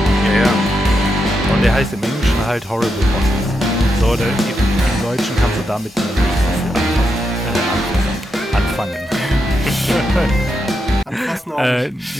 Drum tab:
CC |x-x-x-x-x-x-----|----------------|----------------|x---------------|
HH |----------------|o-o-o-o-o-o-o-o-|o-o-o-o-o-o-o-o-|--o-o-o-o-o-o-o-|
SD |----o------oo---|----o-------o---|----o-------o---|----o-------o---|
FT |--------------o-|----------------|----------------|----------------|
BD |o-------o-------|o-----o-------o-|o-----o-o-----o-|o-----o-------o-|

CC |----------------|x---------------|----------------|
HH |o-o-o-o-o-o-o---|--o-o-o-o-o-o-o-|o-o-o-o-o-o-o-o-|
SD |----o-------o-o-|----o-------o---|----o-------o---|
FT |----------------|----------------|----------------|
BD |o-----o---------|o-----o-------o-|o-----o-o-----o-|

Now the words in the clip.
Ja, ja. Und der heißt im Englischen halt Horrible Bosses. So, der, im, im Deutschen kannst du damit nicht so viel anfassen, äh, anfassen, anfangen. Anfassen auch Äh, nicht.